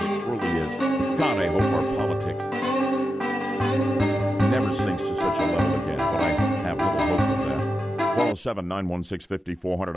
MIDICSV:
0, 0, Header, 1, 4, 480
1, 0, Start_track
1, 0, Tempo, 399467
1, 1919, Time_signature, 7, 2, 24, 8
1, 10002, End_track
2, 0, Start_track
2, 0, Title_t, "Sitar"
2, 0, Program_c, 0, 104
2, 0, Note_on_c, 0, 55, 83
2, 0, Note_on_c, 0, 67, 40
2, 195, Note_off_c, 0, 55, 0
2, 215, Note_off_c, 0, 67, 0
2, 235, Note_on_c, 0, 67, 35
2, 456, Note_off_c, 0, 67, 0
2, 497, Note_on_c, 0, 58, 75
2, 957, Note_off_c, 0, 58, 0
2, 962, Note_on_c, 0, 60, 91
2, 1203, Note_on_c, 0, 67, 39
2, 1424, Note_off_c, 0, 67, 0
2, 1434, Note_off_c, 0, 60, 0
2, 1439, Note_on_c, 0, 62, 96
2, 1682, Note_on_c, 0, 67, 41
2, 1904, Note_off_c, 0, 67, 0
2, 1930, Note_off_c, 0, 62, 0
2, 1934, Note_on_c, 0, 60, 84
2, 2167, Note_on_c, 0, 67, 39
2, 2388, Note_off_c, 0, 67, 0
2, 2602, Note_off_c, 0, 60, 0
2, 2644, Note_on_c, 0, 67, 35
2, 2867, Note_off_c, 0, 67, 0
2, 3027, Note_on_c, 0, 58, 67
2, 3139, Note_off_c, 0, 58, 0
2, 3146, Note_on_c, 0, 60, 81
2, 3361, Note_on_c, 0, 67, 37
2, 3587, Note_off_c, 0, 67, 0
2, 3696, Note_off_c, 0, 60, 0
2, 3852, Note_on_c, 0, 58, 82
2, 4093, Note_on_c, 0, 67, 39
2, 4314, Note_off_c, 0, 67, 0
2, 4330, Note_off_c, 0, 58, 0
2, 4334, Note_on_c, 0, 60, 86
2, 4579, Note_on_c, 0, 67, 40
2, 4797, Note_off_c, 0, 67, 0
2, 4798, Note_off_c, 0, 60, 0
2, 4803, Note_on_c, 0, 62, 94
2, 5047, Note_on_c, 0, 67, 41
2, 5270, Note_off_c, 0, 67, 0
2, 5283, Note_off_c, 0, 62, 0
2, 5288, Note_on_c, 0, 60, 80
2, 5525, Note_on_c, 0, 67, 39
2, 5749, Note_off_c, 0, 67, 0
2, 5767, Note_on_c, 0, 67, 39
2, 5959, Note_off_c, 0, 60, 0
2, 5990, Note_off_c, 0, 67, 0
2, 6010, Note_on_c, 0, 67, 35
2, 6231, Note_off_c, 0, 67, 0
2, 6251, Note_on_c, 0, 64, 92
2, 6477, Note_on_c, 0, 62, 83
2, 6495, Note_off_c, 0, 64, 0
2, 6703, Note_off_c, 0, 62, 0
2, 6708, Note_on_c, 0, 60, 69
2, 6938, Note_off_c, 0, 60, 0
2, 6956, Note_on_c, 0, 67, 37
2, 7182, Note_off_c, 0, 67, 0
2, 7192, Note_on_c, 0, 64, 88
2, 7419, Note_off_c, 0, 64, 0
2, 7450, Note_on_c, 0, 62, 91
2, 7687, Note_off_c, 0, 62, 0
2, 7692, Note_on_c, 0, 60, 71
2, 7908, Note_off_c, 0, 60, 0
2, 7913, Note_on_c, 0, 67, 37
2, 8137, Note_off_c, 0, 67, 0
2, 8159, Note_on_c, 0, 64, 90
2, 8394, Note_on_c, 0, 62, 93
2, 8404, Note_off_c, 0, 64, 0
2, 8549, Note_off_c, 0, 62, 0
2, 8564, Note_on_c, 0, 62, 57
2, 8623, Note_off_c, 0, 62, 0
2, 8628, Note_on_c, 0, 60, 73
2, 8884, Note_on_c, 0, 67, 39
2, 9099, Note_off_c, 0, 67, 0
2, 9115, Note_on_c, 0, 67, 35
2, 9296, Note_off_c, 0, 60, 0
2, 9333, Note_off_c, 0, 67, 0
2, 9361, Note_on_c, 0, 67, 33
2, 9576, Note_off_c, 0, 67, 0
2, 9600, Note_on_c, 0, 64, 94
2, 9830, Note_on_c, 0, 62, 86
2, 9837, Note_off_c, 0, 64, 0
2, 10002, Note_off_c, 0, 62, 0
2, 10002, End_track
3, 0, Start_track
3, 0, Title_t, "Harmonium"
3, 0, Program_c, 1, 20
3, 0, Note_on_c, 1, 43, 69
3, 0, Note_on_c, 1, 50, 71
3, 8616, Note_off_c, 1, 50, 0
3, 8619, Note_off_c, 1, 43, 0
3, 8634, Note_on_c, 1, 50, 72
3, 8637, Note_on_c, 1, 43, 72
3, 10002, Note_off_c, 1, 43, 0
3, 10002, Note_off_c, 1, 50, 0
3, 10002, End_track
4, 0, Start_track
4, 0, Title_t, "Tabla"
4, 473, Note_on_c, 9, 60, 77
4, 593, Note_off_c, 9, 60, 0
4, 950, Note_on_c, 9, 62, 71
4, 1070, Note_off_c, 9, 62, 0
4, 1076, Note_on_c, 9, 62, 58
4, 1196, Note_off_c, 9, 62, 0
4, 1196, Note_on_c, 9, 37, 58
4, 1312, Note_on_c, 9, 62, 60
4, 1316, Note_off_c, 9, 37, 0
4, 1427, Note_off_c, 9, 62, 0
4, 1427, Note_on_c, 9, 62, 74
4, 1547, Note_off_c, 9, 62, 0
4, 1550, Note_on_c, 9, 62, 65
4, 1670, Note_off_c, 9, 62, 0
4, 1675, Note_on_c, 9, 37, 57
4, 1795, Note_off_c, 9, 37, 0
4, 1797, Note_on_c, 9, 62, 56
4, 1911, Note_on_c, 9, 60, 103
4, 1911, Note_on_c, 9, 64, 90
4, 1917, Note_off_c, 9, 62, 0
4, 2031, Note_off_c, 9, 60, 0
4, 2031, Note_off_c, 9, 64, 0
4, 2394, Note_on_c, 9, 60, 76
4, 2394, Note_on_c, 9, 64, 68
4, 2515, Note_off_c, 9, 60, 0
4, 2515, Note_off_c, 9, 64, 0
4, 2882, Note_on_c, 9, 60, 76
4, 3002, Note_off_c, 9, 60, 0
4, 3367, Note_on_c, 9, 60, 74
4, 3488, Note_off_c, 9, 60, 0
4, 3848, Note_on_c, 9, 60, 77
4, 3968, Note_off_c, 9, 60, 0
4, 4325, Note_on_c, 9, 60, 76
4, 4325, Note_on_c, 9, 64, 68
4, 4445, Note_off_c, 9, 60, 0
4, 4445, Note_off_c, 9, 64, 0
4, 4565, Note_on_c, 9, 62, 58
4, 4685, Note_off_c, 9, 62, 0
4, 4803, Note_on_c, 9, 60, 78
4, 4803, Note_on_c, 9, 64, 76
4, 4923, Note_off_c, 9, 60, 0
4, 4923, Note_off_c, 9, 64, 0
4, 5042, Note_on_c, 9, 64, 54
4, 5162, Note_off_c, 9, 64, 0
4, 5282, Note_on_c, 9, 60, 103
4, 5282, Note_on_c, 9, 64, 96
4, 5402, Note_off_c, 9, 60, 0
4, 5402, Note_off_c, 9, 64, 0
4, 5754, Note_on_c, 9, 60, 75
4, 5754, Note_on_c, 9, 64, 65
4, 5874, Note_off_c, 9, 60, 0
4, 5874, Note_off_c, 9, 64, 0
4, 6229, Note_on_c, 9, 60, 77
4, 6349, Note_off_c, 9, 60, 0
4, 6476, Note_on_c, 9, 60, 74
4, 6596, Note_off_c, 9, 60, 0
4, 6716, Note_on_c, 9, 60, 93
4, 6716, Note_on_c, 9, 64, 79
4, 6836, Note_off_c, 9, 60, 0
4, 6836, Note_off_c, 9, 64, 0
4, 7199, Note_on_c, 9, 60, 74
4, 7319, Note_off_c, 9, 60, 0
4, 7436, Note_on_c, 9, 60, 73
4, 7556, Note_off_c, 9, 60, 0
4, 7670, Note_on_c, 9, 60, 93
4, 7670, Note_on_c, 9, 64, 82
4, 7791, Note_off_c, 9, 60, 0
4, 7791, Note_off_c, 9, 64, 0
4, 8161, Note_on_c, 9, 60, 79
4, 8281, Note_off_c, 9, 60, 0
4, 8398, Note_on_c, 9, 60, 78
4, 8518, Note_off_c, 9, 60, 0
4, 8633, Note_on_c, 9, 60, 91
4, 8633, Note_on_c, 9, 64, 89
4, 8753, Note_off_c, 9, 60, 0
4, 8753, Note_off_c, 9, 64, 0
4, 9116, Note_on_c, 9, 60, 69
4, 9116, Note_on_c, 9, 64, 66
4, 9236, Note_off_c, 9, 60, 0
4, 9236, Note_off_c, 9, 64, 0
4, 9594, Note_on_c, 9, 60, 77
4, 9714, Note_off_c, 9, 60, 0
4, 10002, End_track
0, 0, End_of_file